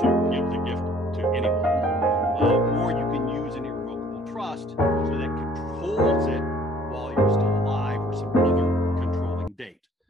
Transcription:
\new Staff \with { instrumentName = "Upright piano" } { \time 6/8 \key f \minor \tempo 4. = 51 << { r4. <aes' c''>16 <c'' ees''>16 <ees'' f''>16 <ees'' g''>16 <c'' ees'' aes''>16 f''16~ | f''16 r2 r8. | r2. | r2. | } \\ { <f,, f, f' g' aes' ees''>2. | <bes,, bes, d' aes' bes' ces'' c''>2. | <ees, ees ees' aes' bes' des''>4. <ees, ees ees' f' aes' c'' des''>4. | <aes,, aes, g' aes' bes' c''>4. <f,, f, ees' f' aes' a' c''>4. | } >> }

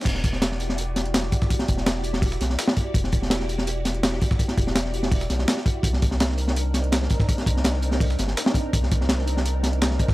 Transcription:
<<
  \new Staff \with { instrumentName = "String machine" } { \time 4/4 \key e \minor \tempo 4 = 166 <e' fis' g' d''>2. r4 | <e' fis' g' d''>2. r4 | <e' fis' g' d''>2. r4 | <e' fis' g' d''>2. r4 |
<c' d' ees' bes'>2. r4 | <c' d' ees' bes'>2. r4 | <c' d' ees' bes'>2. r4 | }
  \new Staff \with { instrumentName = "Sub bass" } { \clef bass \time 4/4 \key e \minor e,,2.~ e,,8 r8 | r8 e,,4. e,,8 b,,8 r4 | e,,2.~ e,,8 r8 | r8 e,,4. e,,8 b,,8 r4 |
c,2.~ c,8 r8 | r8 c,4. c,8 g,,8 r4 | c,2.~ c,8 r8 | }
  \new DrumStaff \with { instrumentName = "Drums" } \drummode { \time 4/4 <cymc hh bd>16 sn16 <hh bd>16 sn16 <hh sn>16 sn16 hh16 sn16 hh8 <hh sn>16 hh16 <hh sn>16 sn16 <hh bd>16 <bd sn>16 | <hh bd>16 <hh sn>16 <hh bd>16 sn16 <hh sn>16 sn16 hh16 sn16 <hh hho bd>16 <hh sn>16 <hh sn>16 sn16 <hh sn>16 sn16 <hh bd>8 | <hh bd>16 sn16 <hh bd>16 sn16 <hh sn>16 sn16 hh16 sn16 hh8 <hh sn>16 hh16 <hh sn>16 sn16 <hh bd>16 <bd sn>16 | <hh bd>16 <hh sn>16 <hh bd>16 sn16 <hh sn>16 sn16 hh16 sn16 <hh hho bd>16 <hh sn>16 <hh sn>16 sn16 <hh sn>16 sn16 <hh bd>8 |
<hh bd>16 sn16 <hh bd>16 sn16 <hh sn>16 sn16 hh16 sn16 hh8 <hh sn>16 hh16 <hh sn>16 sn16 <hh bd>16 <bd sn>16 | <hh bd>16 <hh sn>16 <hh bd>16 sn16 <hh sn>16 sn16 hh16 sn16 <hh hho bd>16 <hh sn>16 <hh sn>16 sn16 <hh sn>16 sn16 <hh bd>8 | <hh bd>16 sn16 <hh bd>16 sn16 <hh sn>16 sn16 hh16 sn16 hh8 <hh sn>16 hh16 <hh sn>16 sn16 <hh bd>16 <bd sn>16 | }
>>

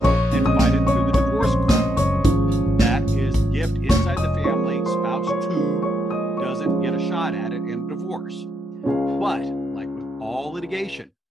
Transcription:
<<
  \new Staff \with { instrumentName = "Grand piano" } { \time 4/4 \key des \major \tempo 4 = 109 <des'' des'''>8. <ees'' ees'''>8. <des'' des'''>8 <des'' des'''>8 <c'' c'''>8 <ees'' ees'''>8 <des'' des'''>8~ | <des'' des'''>2. <des'' des'''>8 <ees'' ees'''>8 | <des'' des'''>8. <c'' c'''>8. <des'' des'''>4 <des'' des'''>8 <ees'' ees'''>8 <des'' des'''>8~ | <des'' des'''>2. r4 |
<des' f' aes' f''>1 | }
  \new Staff \with { instrumentName = "Grand piano" } { \clef bass \time 4/4 \key des \major r8 <des aes c'>2.~ <des aes c'>8 | <f aes des'>8 r2. r8 | <f aes bes>4. r8 <f aes bes>8 r4. | <f aes des'>1 |
des,1 | }
  \new Staff \with { instrumentName = "Fingered electric bass" } { \clef bass \time 4/4 \key des \major bes,,8. bes,,16 bes,,4. bes,,4 ges,,8 | aes,,8. aes,,8. aes,,8 aes,,4 f,,8 f,,8 | r1 | r1 |
r1 | }
  \new DrumStaff \with { instrumentName = "Drums" } \drummode { \time 4/4 <cymc bd>8 hh8 <hh bd sn>8 <hh tomfh>8 <hh bd>8 <hh tomfh>8 <hh bd sn>8 <hh tomfh>8 | <hh bd>8 hh8 <hh bd sn>8 hh8 <hh bd>8 hh8 <hh bd sn>8 hh8 | r4 r4 r4 r4 | r4 r4 r4 r4 |
r4 r4 r4 r4 | }
>>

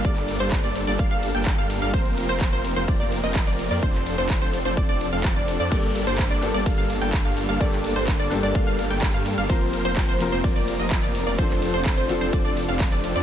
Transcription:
<<
  \new Staff \with { instrumentName = "Synth pluck" } { \time 4/4 \key g \minor \tempo 4 = 127 d''8. c''8 d''8 d''16 f''16 f''8 g''8 f''8 f''16 | c''8. c''8 c''8 c''16 d''16 d''8 ees''8 d''8 d''16 | c''8. c''8 c''8 c''16 d''16 d''8 f''8 d''8 d''16 | d''8. c''8 d''8 d''16 f''16 f''8 g''8 f''8 f''16 |
d''8. c''8 d''8 d''16 f''16 f''8 g''8 f''8 f''16 | c''8. c''8 c''8 c''16 d''16 d''8 ees''8 d''8 d''16 | c''8. c''8 c''8 c''16 d''16 d''8 f''8 d''8 d''16 | }
  \new Staff \with { instrumentName = "Grand piano" } { \time 4/4 \key g \minor r1 | r1 | r1 | <g, bes d' g' a'>4. <g, bes d' g' a'>2~ <g, bes d' g' a'>8 |
<g, bes d' g' a'>4. <g, bes d' g' a'>2~ <g, bes d' g' a'>8 | <f bes c' f' bes'>4. <f bes c' f' bes'>2~ <f bes c' f' bes'>8 | <f c' d' f' a'>4. <f c' d' f' a'>2~ <f c' d' f' a'>8 | }
  \new Staff \with { instrumentName = "Supersaw synth" } { \time 4/4 \key g \minor <g bes d' a' d''>8. <g bes d' a' c''>8 <g bes d' a' d''>8 <g bes d' a' d''>16 <g bes d' a' f''>16 <g bes d' a' f''>8 <g bes d' a' g''>8 <g bes d' a' f''>8 <g bes d' a' f''>16 | <f bes>8. <f bes c' bes' c''>8 <f bes c' bes' c''>8 <f bes c' bes' c''>16 <f bes c' bes' d''>16 <f bes c' bes' d''>8 <f bes c' bes' ees''>8 <f bes c' bes' d''>8 <f bes c' bes' d''>16 | <f c' d' a' c''>8. <f c' d' a' c''>8 <f c' d' a' c''>8 <f c' d' a' c''>16 <f d' a'>16 <f c' d' a' d''>8 <f c' d' a' f''>8 <f c' d' a' d''>8 <f c' d' a' d''>16 | <g bes d' d''>8. <g bes d' a' c''>8 <g bes d' a' d''>8 <g bes d' a' d''>16 <g bes d' a' f''>16 <g bes d' a' f''>8 <g bes d' a' g''>8 <g bes d' a' f''>8 <g bes d' a' f''>16 |
<g bes d' a' d''>8. <g bes d' a' c''>8 <g bes d' a' d''>8 <g bes d' a' d''>16 <bes d' a' f''>16 <g bes d' a' f''>8 <g bes d' a' g''>8 <g bes d' a' f''>8 <g bes d' a' f''>16 | <f bes c' bes' c''>8. <f bes c' bes' c''>8 <f bes c' bes' c''>8 <f bes c' bes' c''>16 <f bes c' bes' d''>16 <f bes c' bes' d''>8 <f bes c' bes' ees''>8 <f bes c' bes' d''>8 <f bes c' bes' d''>16 | <f c' d' a'>8. <f c' d' a' c''>8 <f c' d' a' c''>8 <f c' d' a' c''>16 <f c' d' a' d''>16 <f c' d' a' d''>8 <f c' d' a' f''>8 <f c' d' a' d''>8 <f c' d' a' d''>16 | }
  \new Staff \with { instrumentName = "Detuned saw bass" } { \clef bass \time 4/4 \key g \minor g,,8. g,,8 g,,8 g,,16 g,,16 g,,8 g,,8 g,,8 g,,16 | f,,8. f,,8 f,,8 f,,16 f,,16 f,,8 f,,8 f,,8 f,16 | f,,8. f,,8 f,,8 f,,16 f,,16 f,,8 f,,8 f,,8 f,16 | g,,8. g,,8 g,,8 g,,16 g,,16 g,,8 g,,8 g,,8 g,,16 |
g,,8. g,,8 g,,8 g,,16 g,,16 g,,8 g,,8 g,8 g,,16 | f,,8. f,,8 f,,8 f,,16 f,,16 f,,8 f,,8 f,,8 f,,16 | f,,8. f,,8 f,,8 f,,16 f,,16 f,,8 f,,8 f,,8 f,16 | }
  \new DrumStaff \with { instrumentName = "Drums" } \drummode { \time 4/4 <hh bd>16 <hc hh>16 hho16 hh16 <hc hh bd>16 hh16 hho16 hh16 <hh bd>16 hh16 hho16 hh16 <hc hh bd>16 hh16 hho16 hh16 | <hh bd>16 hh16 hho16 hh16 <hc hh bd>16 hh16 hho16 hh16 <hh bd>16 hh16 hho16 hh16 <hc hh bd>16 hh16 hho16 hh16 | <hh bd>16 <hc hh>16 hho16 hh16 <hc hh bd>16 hh16 hho16 hh16 <hh bd>16 hh16 hho16 hh16 <hc hh bd>16 hh16 hho16 hh16 | <cymc hh bd cymr>16 hh16 hho16 hh16 <hc hh bd cymr>16 hh16 hho16 hh16 <hh bd cymr>16 hh16 hho16 hh16 <hc hh bd cymr>16 hh16 hho16 hh16 |
<hh bd cymr>16 <hc hh>16 hho16 hh16 <hc hh bd cymr>16 hh16 hho16 hh16 <hh bd cymr>16 hh16 hho16 hh16 <hc hh bd cymr>16 hh16 hho16 hh16 | <hh bd cymr>16 hh16 hho16 hh16 <hc hh bd cymr>16 hh16 hho16 hh16 <hh bd cymr>16 hh16 hho16 hh16 <hc hh bd cymr>16 hh16 hho16 hh16 | <hh bd cymr>16 <hc hh>16 hho16 hh16 <hc hh bd cymr>16 hh16 hho16 hh16 <hh bd cymr>16 hh16 hho16 hh16 <hc hh bd cymr>16 hh16 hho16 hh16 | }
>>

